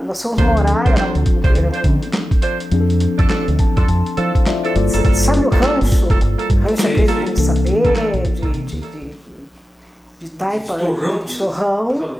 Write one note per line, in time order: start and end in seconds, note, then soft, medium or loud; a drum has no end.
0.38 0.72 D2 loud
0.38 2.67 F3 medium
0.38 2.67 C4 medium
0.38 0.54 D4 medium
0.38 2.68 D4 medium
0.38 0.54 F4 medium
0.38 2.68 A4 medium
0.38 0.54 C5 medium
0.38 kick loud
0.38 closed hi-hat medium
0.57 closed hi-hat medium
0.67 closed hi-hat medium
0.85 0.94 C2 medium
0.85 0.95 D4 medium
0.85 0.95 F4 medium
0.85 0.95 C5 medium
0.85 kick medium
0.85 closed hi-hat soft
0.96 1.12 D4 medium
0.96 1.12 F4 medium
0.96 1.12 C5 medium
0.96 snare loud
0.96 clap medium
0.96 closed hi-hat medium
1.15 1.23 D2 medium
1.15 closed hi-hat soft
1.26 kick medium
1.26 closed hi-hat medium
1.43 1.52 C2 medium
1.43 1.53 D4 medium
1.43 1.53 F4 medium
1.43 1.53 C5 medium
1.43 kick loud
1.43 closed hi-hat soft
1.55 1.68 D2 medium
1.55 closed hi-hat medium
1.73 1.82 D4 medium
1.73 1.82 F4 medium
1.73 1.83 C5 medium
1.73 closed hi-hat medium
1.84 1.97 D3 medium
1.84 kick medium
1.84 closed hi-hat medium
2.02 closed hi-hat medium
2.13 snare loud
2.13 clap medium
2.13 closed hi-hat medium
2.31 kick medium
2.31 closed hi-hat soft
2.42 2.58 D4 medium
2.42 2.58 F4 medium
2.42 2.58 C5 medium
2.42 closed hi-hat medium
2.60 closed hi-hat medium
2.71 3.06 F2 loud
2.71 4.71 F3 medium
2.71 4.72 C4 medium
2.71 4.72 D4 medium
2.71 2.81 G#4 medium
2.71 closed hi-hat medium
2.80 4.19 A4 medium
2.90 closed hi-hat medium
3.00 closed hi-hat medium
3.18 3.27 F2 loud
3.18 3.28 D4 medium
3.18 3.28 F4 medium
3.18 3.28 A4 medium
3.18 kick medium
3.18 closed hi-hat medium
3.29 3.45 D4 medium
3.29 3.45 F4 medium
3.29 3.45 A4 medium
3.29 muted fingered electric bass stroke soft
3.29 snare loud
3.29 clap medium
3.29 closed hi-hat medium
3.48 3.56 D2 medium
3.48 closed hi-hat soft
3.59 3.76 A5 medium
3.59 kick medium
3.59 closed hi-hat medium
3.77 3.85 F2 medium
3.77 3.86 D4 medium
3.77 3.86 F4 medium
3.77 3.86 A4 medium
3.77 3.88 C6 medium
3.77 kick loud
3.77 closed hi-hat soft
3.88 4.01 F2 loud
3.88 4.16 A5 medium
3.88 closed hi-hat medium
4.06 closed hi-hat medium
4.17 4.30 F3 medium
4.17 4.32 D4 medium
4.17 4.45 E4 medium
4.17 4.33 F4 medium
4.17 4.33 A4 medium
4.17 4.45 C5 medium
4.17 4.45 F5 medium
4.17 closed hi-hat medium
4.35 kick medium
4.35 closed hi-hat medium
4.46 4.64 F4 medium
4.46 4.64 D5 medium
4.46 4.74 E5 medium
4.46 snare loud
4.46 clap medium
4.46 closed hi-hat medium
4.64 4.74 D4 medium
4.64 4.93 E4 medium
4.64 4.74 F4 medium
4.64 4.74 A4 medium
4.64 4.93 C5 medium
4.64 closed hi-hat soft
4.75 4.89 G1 loud
4.75 6.75 G3 medium
4.75 6.75 A#3 medium
4.75 6.76 F4 medium
4.75 6.76 A4 medium
4.75 5.03 D5 medium
4.75 closed hi-hat medium
4.93 5.02 F#1 medium
4.93 5.03 A#3 medium
4.93 5.03 F4 medium
4.93 5.03 A4 medium
4.93 closed hi-hat medium
5.04 5.39 G1 loud
5.04 5.20 A#3 medium
5.04 5.20 F4 medium
5.04 5.20 A4 medium
5.04 kick loud
5.04 closed hi-hat medium
5.23 closed hi-hat medium
5.34 closed hi-hat medium
5.51 5.60 F1 medium
5.51 5.61 A#3 medium
5.51 5.61 F4 medium
5.51 5.61 A4 medium
5.51 kick medium
5.51 closed hi-hat medium
5.63 5.78 A#3 medium
5.63 5.78 F4 medium
5.63 5.78 A4 medium
5.63 muted fingered electric bass stroke soft
5.63 snare loud
5.63 clap medium
5.63 closed hi-hat medium
5.81 5.89 G1 medium
5.81 closed hi-hat soft
5.92 kick medium
5.92 closed hi-hat medium
6.10 6.18 F1 medium
6.10 6.19 A#3 medium
6.10 6.19 F4 medium
6.10 6.20 A4 medium
6.10 kick loud
6.10 closed hi-hat soft
6.21 6.34 G1 medium
6.21 closed hi-hat medium
6.39 6.48 A#3 medium
6.39 6.48 F4 medium
6.39 6.49 A4 medium
6.39 closed hi-hat medium
6.50 6.63 G2 medium
6.50 kick medium
6.50 closed hi-hat medium
6.68 closed hi-hat soft
6.79 7.38 G3 medium
6.79 7.37 A#3 soft
6.79 7.38 F4 medium
6.79 7.38 A4 medium
6.79 snare loud
6.79 clap medium
6.79 closed hi-hat medium
6.97 kick medium
6.97 closed hi-hat soft
7.08 7.23 A#3 medium
7.08 7.24 F4 medium
7.08 7.24 A4 medium
7.08 closed hi-hat medium
7.26 closed hi-hat medium
7.37 7.71 C2 loud
7.37 9.66 E3 medium
7.37 9.67 A#3 medium
7.37 9.67 D4 medium
7.37 9.68 A4 medium
7.37 closed hi-hat medium
7.56 closed hi-hat medium
7.66 closed hi-hat medium
7.84 7.93 C2 medium
7.84 7.94 A#3 medium
7.84 7.94 D4 medium
7.84 7.94 E4 medium
7.84 7.94 A4 medium
7.84 kick medium
7.84 closed hi-hat medium
7.95 8.11 A#3 medium
7.95 8.11 D4 medium
7.95 8.11 E4 medium
7.95 8.11 A4 medium
7.95 muted fingered electric bass stroke soft
7.95 snare loud
7.95 clap medium
7.95 closed hi-hat medium
8.14 8.22 A#1 medium
8.14 closed hi-hat soft
8.25 kick medium
8.25 closed hi-hat medium
8.43 8.51 C2 medium
8.43 8.52 A#3 medium
8.43 8.52 D4 medium
8.43 8.52 E4 medium
8.43 8.52 A4 medium
8.43 kick loud
8.43 closed hi-hat soft
8.54 8.67 C3 medium
8.54 closed hi-hat medium
8.72 8.80 D2 medium
8.72 closed hi-hat soft
8.82 8.98 A#3 medium
8.82 8.98 D4 medium
8.82 8.98 E4 medium
8.82 8.99 A4 medium
8.82 closed hi-hat medium
9.01 9.09 C2 medium
9.01 closed hi-hat soft
9.12 snare loud
9.12 clap medium
9.12 closed hi-hat medium
9.30 9.39 D2 medium
9.30 9.39 A#3 medium
9.30 9.40 D4 medium
9.30 9.40 E4 medium
9.30 9.40 A4 medium
9.30 closed hi-hat soft
9.41 9.55 C2 loud
9.41 closed hi-hat medium
9.59 9.68 B1 medium
9.59 9.69 A#3 medium
9.59 9.69 D4 medium
9.59 9.69 E4 medium
9.59 9.69 A4 medium
9.59 closed hi-hat medium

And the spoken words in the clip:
Nós fomos morar, era um, era um Sabe o rancho? Rancho aquele sim. com sapê, de, de, de, de taipa, de torrão. De torrão.